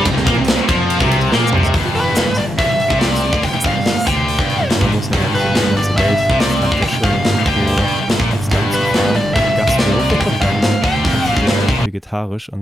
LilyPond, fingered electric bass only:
\new Staff \with { instrumentName = "Fingered electric bass" } { \clef bass \time 4/4 \key c \major \tempo 4 = 142 c,16 c,16 bes,16 c,8 r16 f,8. c,8. bes,8 c,8 | g,,4 f,,16 g,,16 g,,8 g,,16 g,,8 c,4 d,16 | r8 g,,16 g,,8 r16 d,8. g,,8 r16 g,,16 bes,,16 g,,8 | g,,4 f,,16 g,,16 g,,8 g,,16 g,,8 c,4 d,16 |
r8 g,,16 g,,8 r16 d,8. g,,8 r16 g,,16 bes,,16 g,,8 | g,,4 f,,16 g,,16 g,,8 g,,16 g,,8 c,4 d,16 | r8 g,,16 g,,8 r16 d,8 f,,8 bes,,16 cis,16 g,,8 c,16 bes,,16 | }